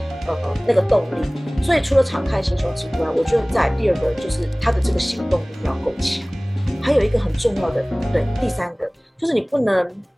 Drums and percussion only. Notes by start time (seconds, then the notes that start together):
0.10 ride
0.22 kick, ride
0.44 ride
0.56 kick, hi-hat pedal, ride
0.89 kick, ride
1.23 hi-hat pedal
1.35 snare
1.47 snare
1.58 kick, crash
1.80 kick
1.92 kick, hi-hat pedal, ride
2.14 ride
2.25 kick, ride
2.47 kick
2.59 hi-hat pedal, ride
2.81 ride
2.93 kick, ride
3.16 snare
3.27 kick, hi-hat pedal, ride
3.49 ride
3.61 kick, ride
3.95 kick, hi-hat pedal, ride
4.17 snare, ride
4.63 kick, hi-hat pedal, ride
4.85 snare
4.97 kick, ride
5.31 kick, hi-hat pedal, ride
5.54 ride
5.65 kick, ride
5.99 kick, hi-hat pedal, ride
6.22 ride
6.33 kick, ride
6.56 snare
6.67 kick, hi-hat pedal, ride
6.88 ride
7.00 kick, ride
7.34 kick, hi-hat pedal, ride
7.56 snare, ride
8.02 kick, hi-hat pedal, ride
8.35 kick, ride